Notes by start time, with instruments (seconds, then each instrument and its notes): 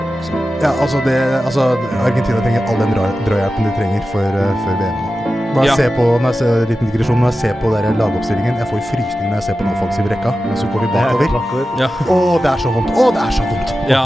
Already playing: upright piano E2, string section E2 G3 E4 C5, flute C5
0.32 upright piano G3 C4 E4, flute D5
0.75 flute E5
1.16 flute D5
1.56 flute C5
1.92 upright piano G2, string section D4 A#4, flute D5
2.00 flute C5
2.09 flute D5
2.35 flute F5
2.74 upright piano G3 A#3 D4, flute G5
3.36 flute G5
3.58 flute F5
4.22 flute G5
4.39 upright piano A2, string section E3 C#4 A4
4.45 flute A5
5.08 flute F5
5.25 upright piano E3 A3 C#4
5.31 flute E5
5.98 flute D5
6.18 flute C#5
7.01 upright piano D2, string section F3 D4 A4
7.06 flute A5
7.37 flute G5
7.66 flute C6
7.70 flute A5
7.88 upright piano F3 A3 D4
7.92 flute G5
7.97 flute F5
9.60 upright piano G2, string section G3 A#4
10.44 upright piano G3 A#3 D4, flute G5
10.76 flute A#5 C6
11.03 flute D6
11.07 flute C6
11.27 flute A#5
12.04 upright piano F2, string section F3 D4 A4, flute A5
12.35 flute G5
12.59 flute A5
12.84 upright piano F3 A3 D4, flute F5
13.13 flute G5
13.39 flute F5
13.67 flute D5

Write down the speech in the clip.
det vel ikke så mye. Ja, altså, det, altså Argentina trenger all den dra- drahjelpen de trenger for, før VM nå. Når jeg Ja. ser på, når jeg ser, liten digresjon, når jeg ser på der lagoppstillingen Jeg får jo frysninger når jeg ser på den offensive rekka, men så går vi Det er bakover. bakover. Ja. Å, det er så vondt! Å, det er så vondt! Å, Ja.